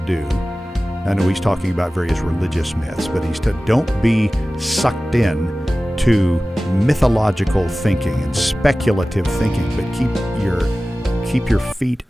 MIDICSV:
0, 0, Header, 1, 9, 480
1, 0, Start_track
1, 0, Key_signature, -2, "major"
1, 0, Tempo, 895522
1, 1126, Time_signature, 4, 2, 24, 8
1, 6285, End_track
2, 0, Start_track
2, 0, Title_t, "Soft synth lead"
2, 0, Program_c, 0, 80
2, 0, Note_on_c, 0, 77, 98
2, 169, Note_off_c, 0, 77, 0
2, 173, Note_on_c, 0, 77, 92
2, 868, Note_off_c, 0, 77, 0
2, 1841, Note_on_c, 0, 70, 99
2, 3054, Note_on_c, 0, 72, 102
2, 3062, Note_off_c, 0, 70, 0
2, 3764, Note_off_c, 0, 72, 0
2, 3768, Note_on_c, 0, 74, 100
2, 3843, Note_off_c, 0, 74, 0
2, 4009, Note_on_c, 0, 72, 97
2, 4706, Note_off_c, 0, 72, 0
2, 5206, Note_on_c, 0, 70, 101
2, 5904, Note_off_c, 0, 70, 0
2, 5930, Note_on_c, 0, 70, 85
2, 6151, Note_off_c, 0, 70, 0
2, 6176, Note_on_c, 0, 74, 109
2, 6285, Note_off_c, 0, 74, 0
2, 6285, End_track
3, 0, Start_track
3, 0, Title_t, "Grand piano"
3, 0, Program_c, 1, 0
3, 0, Control_c, 1, 64, 127
3, 0, Note_on_c, 1, 53, 52
3, 0, Note_on_c, 1, 58, 61
3, 0, Note_on_c, 1, 60, 55
3, 0, Note_on_c, 1, 65, 58
3, 0, Note_on_c, 1, 70, 65
3, 0, Note_on_c, 1, 72, 67
3, 139, Note_off_c, 1, 58, 0
3, 140, Note_off_c, 1, 60, 0
3, 140, Note_off_c, 1, 65, 0
3, 140, Note_off_c, 1, 72, 0
3, 156, Note_on_c, 1, 58, 60
3, 157, Note_on_c, 1, 65, 54
3, 160, Note_off_c, 1, 70, 0
3, 160, Note_on_c, 1, 70, 63
3, 161, Note_on_c, 1, 60, 57
3, 617, Note_off_c, 1, 58, 0
3, 617, Note_off_c, 1, 65, 0
3, 619, Note_off_c, 1, 60, 0
3, 619, Note_off_c, 1, 70, 0
3, 641, Note_on_c, 1, 58, 68
3, 642, Note_on_c, 1, 60, 68
3, 643, Note_on_c, 1, 65, 59
3, 644, Note_on_c, 1, 72, 76
3, 1099, Note_off_c, 1, 58, 0
3, 1100, Note_off_c, 1, 60, 0
3, 1100, Note_off_c, 1, 65, 0
3, 1101, Note_off_c, 1, 72, 0
3, 1119, Note_on_c, 1, 60, 74
3, 1122, Note_on_c, 1, 63, 68
3, 1122, Note_on_c, 1, 67, 65
3, 1122, Note_on_c, 1, 70, 77
3, 1124, Note_on_c, 1, 46, 62
3, 1132, Control_c, 1, 64, 0
3, 1134, Note_off_c, 1, 53, 0
3, 1241, Control_c, 1, 64, 127
3, 1578, Note_off_c, 1, 60, 0
3, 1580, Note_off_c, 1, 63, 0
3, 1580, Note_off_c, 1, 67, 0
3, 1580, Note_off_c, 1, 70, 0
3, 1597, Note_on_c, 1, 60, 73
3, 1597, Note_on_c, 1, 67, 69
3, 1599, Note_on_c, 1, 63, 69
3, 1601, Note_on_c, 1, 69, 65
3, 1636, Note_on_c, 1, 70, 78
3, 1638, Note_off_c, 1, 69, 0
3, 1823, Note_off_c, 1, 46, 0
3, 2057, Note_off_c, 1, 60, 0
3, 2057, Note_off_c, 1, 67, 0
3, 2058, Note_off_c, 1, 63, 0
3, 2075, Note_on_c, 1, 60, 58
3, 2077, Note_off_c, 1, 70, 0
3, 2077, Note_on_c, 1, 63, 58
3, 2079, Note_on_c, 1, 67, 56
3, 2079, Note_on_c, 1, 72, 70
3, 2536, Note_off_c, 1, 60, 0
3, 2537, Note_off_c, 1, 63, 0
3, 2538, Note_off_c, 1, 67, 0
3, 2538, Note_off_c, 1, 72, 0
3, 2559, Note_on_c, 1, 60, 83
3, 2561, Note_on_c, 1, 63, 78
3, 2562, Note_on_c, 1, 67, 80
3, 2563, Note_on_c, 1, 70, 95
3, 3018, Note_off_c, 1, 60, 0
3, 3019, Note_off_c, 1, 63, 0
3, 3020, Note_off_c, 1, 67, 0
3, 3020, Note_off_c, 1, 70, 0
3, 3041, Note_on_c, 1, 60, 64
3, 3044, Note_on_c, 1, 48, 58
3, 3045, Note_on_c, 1, 65, 60
3, 3045, Note_on_c, 1, 69, 62
3, 3045, Note_on_c, 1, 72, 70
3, 3052, Control_c, 1, 64, 0
3, 3161, Control_c, 1, 64, 127
3, 3499, Note_off_c, 1, 60, 0
3, 3501, Note_off_c, 1, 65, 0
3, 3501, Note_off_c, 1, 69, 0
3, 3502, Note_off_c, 1, 72, 0
3, 3523, Note_on_c, 1, 60, 62
3, 3523, Note_on_c, 1, 69, 61
3, 3524, Note_on_c, 1, 65, 60
3, 3524, Note_on_c, 1, 72, 65
3, 3743, Note_off_c, 1, 48, 0
3, 3980, Note_off_c, 1, 60, 0
3, 3980, Note_off_c, 1, 69, 0
3, 3981, Note_off_c, 1, 65, 0
3, 3981, Note_off_c, 1, 72, 0
3, 4005, Note_on_c, 1, 60, 68
3, 4006, Note_on_c, 1, 65, 57
3, 4007, Note_on_c, 1, 69, 55
3, 4009, Note_on_c, 1, 72, 70
3, 4461, Note_off_c, 1, 60, 0
3, 4462, Note_off_c, 1, 65, 0
3, 4462, Note_off_c, 1, 69, 0
3, 4463, Note_off_c, 1, 72, 0
3, 4485, Note_on_c, 1, 60, 76
3, 4485, Note_on_c, 1, 69, 67
3, 4487, Note_on_c, 1, 65, 70
3, 4488, Note_on_c, 1, 72, 74
3, 4941, Note_off_c, 1, 60, 0
3, 4941, Note_off_c, 1, 69, 0
3, 4942, Note_off_c, 1, 65, 0
3, 4943, Note_off_c, 1, 72, 0
3, 4965, Note_on_c, 1, 58, 97
3, 4966, Note_on_c, 1, 62, 91
3, 4968, Note_on_c, 1, 65, 89
3, 4968, Note_on_c, 1, 70, 118
3, 4969, Note_on_c, 1, 46, 64
3, 4969, Note_on_c, 1, 53, 64
3, 4972, Control_c, 1, 64, 0
3, 5063, Control_c, 1, 64, 127
3, 5421, Note_off_c, 1, 58, 0
3, 5422, Note_off_c, 1, 62, 0
3, 5423, Note_off_c, 1, 65, 0
3, 5423, Note_off_c, 1, 70, 0
3, 5442, Note_on_c, 1, 58, 68
3, 5444, Note_on_c, 1, 62, 61
3, 5445, Note_on_c, 1, 65, 59
3, 5446, Note_on_c, 1, 70, 57
3, 5448, Note_on_c, 1, 72, 74
3, 5666, Note_off_c, 1, 46, 0
3, 5666, Note_off_c, 1, 53, 0
3, 5900, Note_off_c, 1, 58, 0
3, 5901, Note_off_c, 1, 62, 0
3, 5901, Note_off_c, 1, 65, 0
3, 5902, Note_off_c, 1, 70, 0
3, 5903, Note_off_c, 1, 72, 0
3, 5921, Note_on_c, 1, 58, 63
3, 5921, Note_on_c, 1, 62, 52
3, 5922, Note_on_c, 1, 65, 60
3, 5923, Note_on_c, 1, 72, 62
3, 5925, Note_on_c, 1, 70, 60
3, 6285, Note_off_c, 1, 58, 0
3, 6285, Note_off_c, 1, 62, 0
3, 6285, Note_off_c, 1, 65, 0
3, 6285, Note_off_c, 1, 70, 0
3, 6285, Note_off_c, 1, 72, 0
3, 6285, End_track
4, 0, Start_track
4, 0, Title_t, "Steel-string acoustic guitar"
4, 0, Program_c, 2, 25
4, 0, Note_on_c, 2, 58, 33
4, 0, Note_on_c, 2, 70, 39
4, 0, Note_on_c, 2, 72, 42
4, 159, Note_on_c, 2, 53, 61
4, 160, Note_off_c, 2, 58, 0
4, 162, Note_off_c, 2, 72, 0
4, 166, Note_on_c, 2, 58, 62
4, 167, Note_off_c, 2, 70, 0
4, 174, Note_on_c, 2, 70, 57
4, 177, Note_on_c, 2, 72, 62
4, 634, Note_off_c, 2, 53, 0
4, 640, Note_on_c, 2, 53, 49
4, 644, Note_off_c, 2, 58, 0
4, 647, Note_on_c, 2, 58, 51
4, 650, Note_off_c, 2, 70, 0
4, 652, Note_on_c, 2, 70, 62
4, 653, Note_off_c, 2, 72, 0
4, 655, Note_on_c, 2, 72, 64
4, 1122, Note_on_c, 2, 51, 74
4, 1123, Note_off_c, 2, 53, 0
4, 1124, Note_off_c, 2, 58, 0
4, 1124, Note_on_c, 2, 48, 76
4, 1127, Note_on_c, 2, 58, 80
4, 1127, Note_on_c, 2, 63, 82
4, 1129, Note_off_c, 2, 70, 0
4, 1129, Note_off_c, 2, 72, 0
4, 1131, Note_on_c, 2, 70, 77
4, 1132, Note_on_c, 2, 67, 82
4, 1830, Note_off_c, 2, 67, 0
4, 1836, Note_off_c, 2, 70, 0
4, 1836, Note_on_c, 2, 67, 42
4, 1840, Note_off_c, 2, 63, 0
4, 1843, Note_on_c, 2, 70, 45
4, 1844, Note_off_c, 2, 51, 0
4, 1845, Note_off_c, 2, 48, 0
4, 1846, Note_off_c, 2, 58, 0
4, 1846, Note_on_c, 2, 63, 42
4, 1853, Note_on_c, 2, 58, 36
4, 2069, Note_off_c, 2, 58, 0
4, 2075, Note_off_c, 2, 63, 0
4, 2076, Note_on_c, 2, 58, 55
4, 2080, Note_off_c, 2, 70, 0
4, 2081, Note_off_c, 2, 67, 0
4, 2081, Note_on_c, 2, 63, 60
4, 2086, Note_on_c, 2, 70, 66
4, 2092, Note_on_c, 2, 67, 66
4, 2547, Note_off_c, 2, 58, 0
4, 2554, Note_off_c, 2, 63, 0
4, 2554, Note_on_c, 2, 58, 55
4, 2558, Note_off_c, 2, 70, 0
4, 2560, Note_on_c, 2, 63, 56
4, 2563, Note_off_c, 2, 67, 0
4, 2564, Note_on_c, 2, 70, 68
4, 2570, Note_on_c, 2, 67, 74
4, 3036, Note_off_c, 2, 58, 0
4, 3038, Note_on_c, 2, 53, 69
4, 3040, Note_off_c, 2, 63, 0
4, 3042, Note_on_c, 2, 65, 73
4, 3045, Note_off_c, 2, 70, 0
4, 3047, Note_on_c, 2, 69, 72
4, 3048, Note_off_c, 2, 67, 0
4, 3050, Note_on_c, 2, 72, 73
4, 3749, Note_off_c, 2, 72, 0
4, 3756, Note_on_c, 2, 72, 49
4, 3763, Note_off_c, 2, 69, 0
4, 3765, Note_on_c, 2, 69, 41
4, 3768, Note_off_c, 2, 65, 0
4, 3770, Note_on_c, 2, 65, 41
4, 3995, Note_off_c, 2, 53, 0
4, 3997, Note_off_c, 2, 65, 0
4, 3997, Note_on_c, 2, 53, 55
4, 4001, Note_off_c, 2, 69, 0
4, 4001, Note_off_c, 2, 72, 0
4, 4003, Note_on_c, 2, 65, 68
4, 4008, Note_on_c, 2, 69, 62
4, 4014, Note_on_c, 2, 72, 69
4, 4476, Note_off_c, 2, 53, 0
4, 4478, Note_on_c, 2, 53, 54
4, 4482, Note_off_c, 2, 65, 0
4, 4484, Note_on_c, 2, 65, 62
4, 4486, Note_off_c, 2, 69, 0
4, 4486, Note_off_c, 2, 72, 0
4, 4488, Note_on_c, 2, 69, 52
4, 4492, Note_on_c, 2, 72, 60
4, 4949, Note_on_c, 2, 46, 79
4, 4953, Note_on_c, 2, 50, 87
4, 4957, Note_off_c, 2, 53, 0
4, 4959, Note_on_c, 2, 53, 81
4, 4963, Note_off_c, 2, 65, 0
4, 4965, Note_on_c, 2, 58, 73
4, 4968, Note_off_c, 2, 69, 0
4, 4969, Note_off_c, 2, 72, 0
4, 4970, Note_on_c, 2, 62, 84
4, 5917, Note_off_c, 2, 46, 0
4, 5917, Note_off_c, 2, 53, 0
4, 5919, Note_on_c, 2, 53, 60
4, 5920, Note_off_c, 2, 50, 0
4, 5920, Note_off_c, 2, 58, 0
4, 5925, Note_off_c, 2, 62, 0
4, 5926, Note_on_c, 2, 58, 62
4, 5931, Note_on_c, 2, 62, 65
4, 6285, Note_off_c, 2, 53, 0
4, 6285, Note_off_c, 2, 58, 0
4, 6285, Note_off_c, 2, 62, 0
4, 6285, End_track
5, 0, Start_track
5, 0, Title_t, "String section"
5, 0, Program_c, 3, 48
5, 0, Note_on_c, 3, 58, 52
5, 0, Note_on_c, 3, 60, 55
5, 0, Note_on_c, 3, 65, 73
5, 1110, Note_off_c, 3, 65, 0
5, 1123, Note_on_c, 3, 67, 71
5, 1126, Note_on_c, 3, 51, 65
5, 3025, Note_off_c, 3, 58, 0
5, 3025, Note_off_c, 3, 60, 0
5, 3025, Note_off_c, 3, 67, 0
5, 3027, Note_off_c, 3, 51, 0
5, 3042, Note_on_c, 3, 57, 65
5, 3044, Note_on_c, 3, 60, 60
5, 3047, Note_on_c, 3, 65, 73
5, 4945, Note_off_c, 3, 57, 0
5, 4946, Note_off_c, 3, 60, 0
5, 4947, Note_off_c, 3, 65, 0
5, 4967, Note_on_c, 3, 81, 68
5, 4968, Note_on_c, 3, 62, 57
5, 4969, Note_on_c, 3, 77, 60
5, 5918, Note_off_c, 3, 77, 0
5, 5927, Note_on_c, 3, 79, 69
5, 6285, Note_off_c, 3, 62, 0
5, 6285, Note_off_c, 3, 79, 0
5, 6285, Note_off_c, 3, 81, 0
5, 6285, End_track
6, 0, Start_track
6, 0, Title_t, "Fretless electric bass"
6, 0, Program_c, 4, 35
6, 0, Note_on_c, 4, 41, 73
6, 385, Note_off_c, 4, 41, 0
6, 404, Note_on_c, 4, 41, 76
6, 863, Note_off_c, 4, 41, 0
6, 1119, Note_on_c, 4, 39, 84
6, 2181, Note_off_c, 4, 39, 0
6, 2323, Note_on_c, 4, 39, 84
6, 2783, Note_off_c, 4, 39, 0
6, 2797, Note_on_c, 4, 39, 89
6, 3024, Note_off_c, 4, 39, 0
6, 3043, Note_on_c, 4, 41, 93
6, 4223, Note_off_c, 4, 41, 0
6, 4244, Note_on_c, 4, 36, 82
6, 4703, Note_off_c, 4, 36, 0
6, 4962, Note_on_c, 4, 34, 84
6, 5663, Note_off_c, 4, 34, 0
6, 5683, Note_on_c, 4, 34, 99
6, 5907, Note_off_c, 4, 34, 0
6, 5924, Note_on_c, 4, 34, 105
6, 6285, Note_off_c, 4, 34, 0
6, 6285, End_track
7, 0, Start_track
7, 0, Title_t, "Impact"
7, 0, Program_c, 5, 103
7, 4967, Note_on_c, 5, 60, 79
7, 6285, Note_off_c, 5, 60, 0
7, 6285, End_track
8, 0, Start_track
8, 0, Title_t, "Swell"
8, 0, Program_c, 6, 103
8, 3045, Note_on_c, 6, 60, 77
8, 4965, Note_off_c, 6, 60, 0
8, 6285, End_track
9, 0, Start_track
9, 0, Title_t, "Drums"
9, 162, Note_on_c, 9, 42, 82
9, 165, Note_on_c, 9, 36, 87
9, 216, Note_off_c, 9, 42, 0
9, 218, Note_off_c, 9, 36, 0
9, 403, Note_on_c, 9, 42, 67
9, 404, Note_on_c, 9, 36, 71
9, 456, Note_off_c, 9, 42, 0
9, 458, Note_off_c, 9, 36, 0
9, 639, Note_on_c, 9, 42, 73
9, 643, Note_on_c, 9, 38, 91
9, 693, Note_off_c, 9, 42, 0
9, 697, Note_off_c, 9, 38, 0
9, 882, Note_on_c, 9, 42, 56
9, 935, Note_off_c, 9, 42, 0
9, 1120, Note_on_c, 9, 42, 80
9, 1121, Note_on_c, 9, 36, 98
9, 1174, Note_off_c, 9, 42, 0
9, 1175, Note_off_c, 9, 36, 0
9, 1361, Note_on_c, 9, 42, 63
9, 1414, Note_off_c, 9, 42, 0
9, 1601, Note_on_c, 9, 42, 86
9, 1602, Note_on_c, 9, 38, 100
9, 1654, Note_off_c, 9, 42, 0
9, 1656, Note_off_c, 9, 38, 0
9, 1722, Note_on_c, 9, 38, 33
9, 1776, Note_off_c, 9, 38, 0
9, 1840, Note_on_c, 9, 36, 76
9, 1842, Note_on_c, 9, 42, 59
9, 1894, Note_off_c, 9, 36, 0
9, 1896, Note_off_c, 9, 42, 0
9, 2078, Note_on_c, 9, 42, 83
9, 2081, Note_on_c, 9, 36, 91
9, 2131, Note_off_c, 9, 42, 0
9, 2135, Note_off_c, 9, 36, 0
9, 2319, Note_on_c, 9, 42, 63
9, 2323, Note_on_c, 9, 36, 76
9, 2373, Note_off_c, 9, 42, 0
9, 2376, Note_off_c, 9, 36, 0
9, 2559, Note_on_c, 9, 42, 77
9, 2563, Note_on_c, 9, 38, 100
9, 2613, Note_off_c, 9, 42, 0
9, 2617, Note_off_c, 9, 38, 0
9, 2801, Note_on_c, 9, 42, 55
9, 2854, Note_off_c, 9, 42, 0
9, 3043, Note_on_c, 9, 36, 101
9, 3043, Note_on_c, 9, 42, 84
9, 3097, Note_off_c, 9, 36, 0
9, 3097, Note_off_c, 9, 42, 0
9, 3281, Note_on_c, 9, 42, 66
9, 3335, Note_off_c, 9, 42, 0
9, 3520, Note_on_c, 9, 42, 91
9, 3521, Note_on_c, 9, 38, 94
9, 3573, Note_off_c, 9, 42, 0
9, 3575, Note_off_c, 9, 38, 0
9, 3644, Note_on_c, 9, 38, 31
9, 3697, Note_off_c, 9, 38, 0
9, 3762, Note_on_c, 9, 36, 83
9, 3764, Note_on_c, 9, 42, 55
9, 3816, Note_off_c, 9, 36, 0
9, 3817, Note_off_c, 9, 42, 0
9, 4003, Note_on_c, 9, 36, 86
9, 4003, Note_on_c, 9, 48, 61
9, 4056, Note_off_c, 9, 48, 0
9, 4057, Note_off_c, 9, 36, 0
9, 4121, Note_on_c, 9, 48, 50
9, 4175, Note_off_c, 9, 48, 0
9, 4361, Note_on_c, 9, 47, 58
9, 4415, Note_off_c, 9, 47, 0
9, 4478, Note_on_c, 9, 45, 76
9, 4531, Note_off_c, 9, 45, 0
9, 4717, Note_on_c, 9, 43, 77
9, 4771, Note_off_c, 9, 43, 0
9, 4839, Note_on_c, 9, 43, 82
9, 4893, Note_off_c, 9, 43, 0
9, 4957, Note_on_c, 9, 49, 98
9, 4962, Note_on_c, 9, 36, 100
9, 5010, Note_off_c, 9, 49, 0
9, 5016, Note_off_c, 9, 36, 0
9, 5200, Note_on_c, 9, 46, 72
9, 5201, Note_on_c, 9, 44, 56
9, 5254, Note_off_c, 9, 46, 0
9, 5255, Note_off_c, 9, 44, 0
9, 5441, Note_on_c, 9, 46, 95
9, 5442, Note_on_c, 9, 38, 101
9, 5442, Note_on_c, 9, 44, 63
9, 5447, Note_on_c, 9, 54, 76
9, 5495, Note_off_c, 9, 44, 0
9, 5495, Note_off_c, 9, 46, 0
9, 5496, Note_off_c, 9, 38, 0
9, 5501, Note_off_c, 9, 54, 0
9, 5567, Note_on_c, 9, 38, 31
9, 5620, Note_off_c, 9, 38, 0
9, 5680, Note_on_c, 9, 44, 58
9, 5682, Note_on_c, 9, 46, 62
9, 5684, Note_on_c, 9, 36, 81
9, 5734, Note_off_c, 9, 44, 0
9, 5735, Note_off_c, 9, 46, 0
9, 5737, Note_off_c, 9, 36, 0
9, 5921, Note_on_c, 9, 46, 99
9, 5924, Note_on_c, 9, 44, 71
9, 5925, Note_on_c, 9, 36, 95
9, 5975, Note_off_c, 9, 46, 0
9, 5977, Note_off_c, 9, 44, 0
9, 5979, Note_off_c, 9, 36, 0
9, 6162, Note_on_c, 9, 46, 69
9, 6164, Note_on_c, 9, 44, 58
9, 6166, Note_on_c, 9, 36, 87
9, 6215, Note_off_c, 9, 46, 0
9, 6217, Note_off_c, 9, 44, 0
9, 6220, Note_off_c, 9, 36, 0
9, 6285, End_track
0, 0, End_of_file